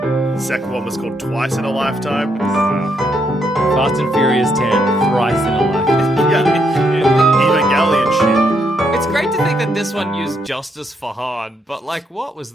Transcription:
<<
  \new Staff \with { instrumentName = "Upright piano" } { \time 2/4 \key c \major \tempo 4 = 103 <e' g' c''>2~ | <e' g' c''>4 r4 | \key g \major r16 <d'' d'''>8. <b' b''>16 <a' a''>8 <b' b''>16 | <c'' c'''>16 <a' a''>16 <b' b''>16 <c'' c'''>16 <a' a''>16 <fis' fis''>16 <a' a''>16 <c'' c'''>16 |
<b' b''>16 <a' a''>16 <g' g''>16 <fis' fis''>16 <e' e''>16 <fis' fis''>16 <g' g''>16 <a' a''>16 | <g' e'' g''>8 <a' a''>8 <g' e'' g''>4 | <g' g''>16 <ees'' ees'''>16 <c'' c'''>16 <a' a''>16 <b' b''>16 <c'' c'''>16 <d'' d'''>16 <c'' c'''>16 | <cis'' cis'''>16 <d'' d'''>8. <cis'' cis'''>16 <b' b''>8 <a' a''>16 |
<b' g'' b''>2 | }
  \new Staff \with { instrumentName = "Upright piano" } { \clef bass \time 2/4 \key c \major c8 <e g c'>8 g,8 <e g c'>8 | <c e'>8 <a,, a,>8 <b,, b,>8 <a,, a,>8 | \key g \major <g, b>8 <d g b>8 d,8 <d g b>8 | <d, fis>8 <d fis a>8 a,8 <d fis a>8 |
<g, b>8 <d g b>8 d,8 <d g b>8 | <c e'>8 <d fis'>8 e8 <d fis'>8 | <c ees'>8 <ees g c'>8 g,8 <ees g c'>8 | <a, cis'>8 <e g e'>8 e,8 <e g e'>8 |
d8 <g d'>8 g,8 <g d'>8 | }
>>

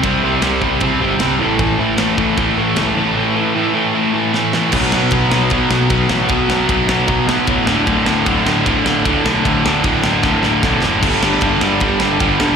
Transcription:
<<
  \new Staff \with { instrumentName = "Distorted electric guitar" } { \clef bass \time 4/4 \key a \dorian \tempo 4 = 153 <c g c'>8 <c g c'>8 <c g c'>8 <c g c'>8 <c g c'>8 <c g c'>8 <c g c'>8 <a, e a>8 | <a, e a>8 <a, e a>8 <a, e a>8 <a, e a>8 <a, e a>8 <a, e a>8 <a, e a>8 <a, e a>8 | <a, e a>8 <a, e a>8 <a, e a>8 <a, e a>8 <a, e a>8 <a, e a>8 <a, e a>8 <a, e a>8 | \key b \minor <b, fis b>8 <b, fis b>8 <b, fis b>8 <b, fis b>8 <b, fis b>8 <b, fis b>8 <b, fis b>8 <b, fis b>8 |
<b, fis b>8 <b, fis b>8 <b, fis b>8 <b, fis b>8 <b, fis b>8 <b, fis b>8 <b, fis b>8 <d, a, d>8 | <d, a, d>8 <d, a, d>8 <d, a, d>8 <d, a, d>8 <d, a, d>8 <d, a, d>8 <d, a, d>8 <d, a, d>8 | <d, a, d>8 <d, a, d>8 <d, a, d>8 <d, a, d>8 <d, a, d>8 <d, a, d>8 <d, a, d>8 <d, a, d>8 | <g, d g>8 <g, d g>8 <g, d g>8 <g, d g>8 <g, d g>8 <g, d g>8 <g, d g>8 <g, d g>8 | }
  \new Staff \with { instrumentName = "Distorted electric guitar" } { \clef bass \time 4/4 \key a \dorian <c g c'>2.~ <c g c'>8 <a, e a>8~ | <a, e a>2.~ <a, e a>8 <a, e a>8~ | <a, e a>2.~ <a, e a>8 r8 | \key b \minor <b, fis b>2.~ <b, fis b>8 <b, fis b>8 |
<b, fis b>2.~ <b, fis b>8 <d, a, d>8~ | <d, a, d>2. <d, a, d>8 <d, a, d>8~ | <d, a, d>2. <d, a, d>8 r8 | <g, d g>2.~ <g, d g>8 <g, d g>8 | }
  \new Staff \with { instrumentName = "Overdriven electric guitar" } { \clef bass \time 4/4 \key a \dorian <c g c'>8 <c g c'>8 <c g c'>8 <c g c'>8 <c g c'>8 <c g c'>8 <c g c'>8 <a, e a>8 | <a, e a>8 <a, e a>8 <a, e a>8 <a, e a>8 <a, e a>8 <a, e a>8 <a, e a>8 <a, e a>8 | <a, e a>8 <a, e a>8 <a, e a>8 <a, e a>8 <a, e a>8 <a, e a>8 <a, e a>8 <a, e a>8 | \key b \minor <b, fis b>8 <b, fis b>8 <b, fis b>8 <b, fis b>8 <b, fis b>8 <b, fis b>8 <b, fis b>8 <b, fis b>8 |
<b, fis b>8 <b, fis b>8 <b, fis b>8 <b, fis b>8 <b, fis b>8 <b, fis b>8 <b, fis b>8 <d, a, d>8 | <d, a, d>8 <d, a, d>8 <d, a, d>8 <d, a, d>8 <d, a, d>8 <d, a, d>8 <d, a, d>8 <d, a, d>8 | <d, a, d>8 <d, a, d>8 <d, a, d>8 <d, a, d>8 <d, a, d>8 <d, a, d>8 <d, a, d>8 <d, a, d>8 | <g, d g>8 <g, d g>8 <g, d g>8 <g, d g>8 <g, d g>8 <g, d g>8 <g, d g>8 <g, d g>8 | }
  \new Staff \with { instrumentName = "Picked electric bass" } { \clef bass \time 4/4 \key a \dorian c,8 c,8 c,8 c,8 c,8 g,,8 c,8 a,,8 | a,,8 a,,8 a,,8 a,,8 a,,8 a,,8 cis,8 a,,8 | r1 | \key b \minor b,,8 b,,8 b,,8 b,,8 b,,8 b,,8 b,,8 a,,8 |
b,8 b,,8 b,,8 b,,8 b,,8 b,,8 a,8 d,,8 | d,,8 d,,8 d,,8 d,,8 d,,8 d,,8 d,,8 b,,8 | d,8 d,,8 d,,8 d,,8 d,,8 d,,8 b,,8 fis,,8 | g,,8 g,,8 g,,8 g,,8 g,,8 g,,8 g,,8 e,,8 | }
  \new DrumStaff \with { instrumentName = "Drums" } \drummode { \time 4/4 <bd cymr>4 <cymr sn>8 bd8 <bd cymr>4 <cymr sn>4 | <bd cymr>4 <cymr sn>8 bd8 <bd cymr>4 <cymr sn>4 | r4 r4 r4 sn8 sn8 | <cymc bd>8 sn8 <bd cymr>8 sn8 <bd cymr>8 sn8 <bd cymr>8 sn8 |
<bd cymr>8 sn8 <bd cymr>8 sn8 <bd cymr>8 sn8 <bd cymr>8 sn8 | <bd cymr>8 sn8 <bd cymr>8 sn8 <bd cymr>8 sn8 <bd cymr>8 sn8 | <bd cymr>8 sn8 <bd cymr>8 sn8 <bd sn>8 sn8 <bd sn>8 sn8 | <cymc bd cymr>8 sn8 <bd cymr>8 sn8 <bd cymr>8 sn8 <bd cymr>8 sn8 | }
>>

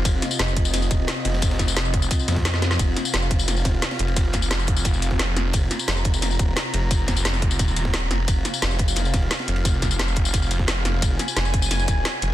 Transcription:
<<
  \new Staff \with { instrumentName = "Analog synth pad" } { \time 4/4 \key f \minor \tempo 4 = 175 << { ees''1~ | ees''1 | f''1~ | f''1 |
bes''1~ | bes''1 | f''1~ | f''1 |
aes''1 | } \\ { <c c' f'>1~ | <c c' f'>1~ | <c c' f'>1~ | <c c' f'>1~ |
<c c' f'>1~ | <c c' f'>1~ | <c c' f'>1~ | <c c' f'>1~ |
<c c' f'>1 | } >> }
  \new Staff \with { instrumentName = "Detuned saw bass" } { \clef bass \time 4/4 \key f \minor f,,8 r8 f,,4. ees,,8 r8 f,,8~ | f,,2 r8 f,4. | f,,8 r8 f,,4. ees,,8 r8 f,,8~ | f,,2 f,,2 |
f,,8 r8 f,,4. ees,,8 r8 f,,8~ | f,,2 ees,,4. f,,8 | f,,8 r8 f,,4. ees,,8 r8 f,,8~ | f,,2 f,,2 |
f,,8 r8 f,,4. ees,,8 r8 f,,8 | }
  \new DrumStaff \with { instrumentName = "Drums" } \drummode { \time 4/4 <hh bd cymr tamb>8 <hh cymr sn tamb>16 tamb16 <hh cymr sn>16 tamb16 <hh bd cymr>16 <cymr tamb>16 <hh cymr sn tamb>16 tamb16 <hh bd cymr tamb>8 <hh cymr sn tamb>16 cymr16 <hh cymr sn>16 <cymr sn>16 | <hh bd cymr sn tamb>16 <cymr sn>16 <hh bd cymr sn tamb>16 tamb16 <hh cymr sn>16 tamb16 <hh bd cymr>16 tamb16 <hh bd cymr tamb>16 tamb16 <hh cymr sn tamb>32 <cymr sn>32 <bd cymr sn>16 <hh cymr sn tamb>16 <cymr sn>16 <hh cymr sn>16 <cymr sn>16 | <hh bd cymr tamb>8 <hh cymr sn tamb>16 tamb16 <hh cymr sn tamb>16 tamb16 <hh bd cymr>16 <cymr tamb>16 <hh cymr sn tamb>16 tamb16 <hh bd cymr sn tamb>16 cymr16 <hh sn tamb>16 <cymr sn>16 <hh cymr>16 cymr16 | <hh bd cymr sn tamb>16 cymr16 <hh bd cymr sn tamb>16 tamb16 <hh cymr sn tamb>16 tamb16 <hh bd cymr>16 tamb16 <hh bd cymr tamb>16 tamb16 <hh cymr tamb>16 <bd sn>16 <hh cymr sn tamb>8 <hh cymr sn>8 |
<hh bd cymr tamb>8 <hh cymr sn tamb>16 tamb16 <hh cymr sn tamb>16 tamb16 <hh bd cymr>16 <cymr tamb>16 <hh cymr sn tamb>16 tamb16 <hh bd cymr tamb>8 <hh cymr sn tamb>16 cymr16 <hh cymr>8 | <hh bd cymr tamb>16 cymr16 <hh bd cymr sn tamb>16 tamb16 <hh cymr sn tamb>16 <cymr sn tamb>16 <hh bd>16 <cymr tamb>16 <hh bd cymr tamb>16 tamb16 <hh cymr tamb>16 <bd sn>16 <hh cymr sn tamb>8 <hh cymr sn>8 | <hh bd cymr tamb>8 <hh cymr sn tamb>16 tamb16 <hh cymr sn tamb>16 tamb16 <hh bd cymr>16 <cymr tamb>16 <hh cymr sn tamb>16 tamb16 <hh bd cymr sn tamb>16 cymr16 <hh sn tamb>16 <cymr sn>16 <hh cymr>16 cymr16 | <hh bd cymr sn tamb>16 cymr16 <hh bd cymr sn tamb>16 tamb16 <hh cymr sn tamb>16 tamb16 <hh bd cymr>16 tamb16 <hh bd cymr tamb>16 tamb16 <hh cymr tamb>16 <bd sn>16 <hh cymr sn tamb>8 <hh cymr sn>8 |
<hh bd cymr tamb>8 <hh cymr sn tamb>16 tamb16 <hh cymr sn tamb>16 tamb16 <hh bd cymr>16 <cymr tamb>16 <hh cymr sn tamb>16 tamb16 <hh bd cymr tamb>8 <hh cymr sn tamb>8 <hh cymr>8 | }
>>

